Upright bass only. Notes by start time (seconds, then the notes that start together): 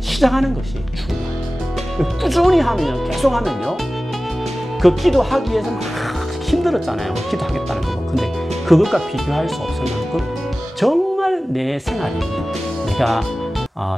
Already playing: E1
1.10 E1
1.61 E1
2.11 B1
2.45 E1
3.79 B1
4.30 B1
4.80 F#1
5.47 A1
6.15 D#2
6.48 E2
6.98 E2
7.49 B1
7.83 E2
9.18 D2
9.68 D2
10.19 A1
11.87 E2
12.38 E2
12.88 E2
13.56 B1